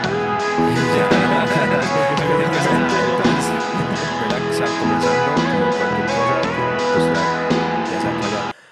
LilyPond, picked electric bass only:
\new Staff \with { instrumentName = "Picked electric bass" } { \clef bass \time 6/8 \key e \major \tempo 4. = 56 e,,8 r16 e,8. e,8 r16 e,,8. | e,,8 r16 e,8. e,8 r16 e,,8. | e,,8 r16 e,8. e,8 r16 e,,8. | e,,8 r16 e,8. e,8 r16 e,,8. | }